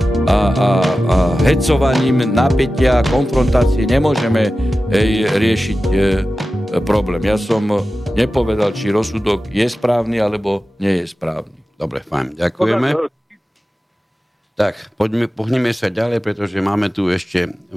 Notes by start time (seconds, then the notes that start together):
Already playing: C3 D#3 G3 A#3 D4 D#4 F4 A#4 D5
0.01 kick, closed hi-hat
0.14 D#2, closed hi-hat
0.28 kick, closed hi-hat
0.42 C2
0.56 C3, closed hi-hat
0.83 snare, clap, closed hi-hat
0.98 A#2
1.11 A#1, kick, open hi-hat
1.26 B1
1.39 C2 D4 D#4 F4 G4 A4, kick, closed hi-hat
1.47 A#4
1.67 C2, closed hi-hat
1.95 C3, snare, clap, closed hi-hat
2.09 C3
2.23 closed hi-hat
2.36 F2, closed hi-hat
2.50 C3, kick, closed hi-hat
2.78 C3, kick, closed hi-hat
2.92 C2, closed hi-hat
3.05 G1, snare, clap, closed hi-hat
3.33 F#1, open hi-hat
3.48 G1, kick
3.61 G#1 G#3 B3 C#4 F#4 A#4, kick, closed hi-hat
3.89 G#1, kick, closed hi-hat
4.17 G#2, snare, clap, closed hi-hat
4.31 G#2
4.45 closed hi-hat
4.58 B1
4.72 kick, closed hi-hat
4.86 G#1
5.00 G#2, kick, closed hi-hat
5.15 closed hi-hat
5.28 snare, clap, closed hi-hat
5.42 F#2
5.56 F#1, open hi-hat
5.70 G1
5.83 G#1 B3 C#4 F#4 A#4, kick, closed hi-hat
6.11 G#1, kick, closed hi-hat
6.39 G#2, snare, clap, closed hi-hat
6.53 G#2
6.68 closed hi-hat
6.81 A#1
6.95 kick, closed hi-hat
7.09 G#1
7.23 G#2, kick, closed hi-hat
7.37 closed hi-hat
7.50 G#2, snare, clap, closed hi-hat
7.78 G#2, open hi-hat
7.92 B1
8.06 C2 C3 D#3 G3 A#3 D4 D#4 F4 A#4 D5, kick, closed hi-hat
8.34 C2, kick, closed hi-hat
8.61 C3, snare, clap, closed hi-hat
8.75 C3
8.89 closed hi-hat
9.03 D#2
9.17 kick, closed hi-hat
9.31 C2
9.45 C3, kick, closed hi-hat
9.59 closed hi-hat
9.72 snare, clap, closed hi-hat
9.87 A#2
10.00 A#1, open hi-hat
10.14 B1
10.28 C2 D4 D#4 F4 A#4, kick, closed hi-hat
10.55 C2, kick, closed hi-hat
10.83 C3, snare, clap, closed hi-hat
10.98 C3
11.12 closed hi-hat
11.26 C2, closed hi-hat
11.39 kick, closed hi-hat
11.53 C2
11.67 C3 D4 D#4 F4 A#4, closed hi-hat
11.81 closed hi-hat
11.95 C3 A#4 D#5, snare, clap, closed hi-hat
12.22 A#2 C5 F5, kick, open hi-hat
12.36 B1 A4 D5